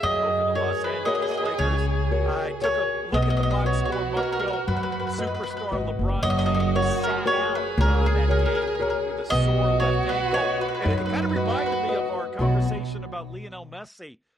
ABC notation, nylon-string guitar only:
X:1
M:3/4
L:1/8
Q:"Swing" 1/4=117
K:B
V:1 name="Nylon-string guitar"
F,2 [FAc]2 [FAc]2 | C,2 [FAc]2 [FAc]2 | B,2 [FBd]2 [FBd]2 | F,2 [FBd]2 [FBd]2 |
F,2 [FAc]2 [FAc]2 | C,2 [FAc]2 [FAc]2 | B,2 [FBd]2 [FBd]2 | F,2 [FBd]2 [FBd]2 |
[B,,F,B,Fdb] z4 z |]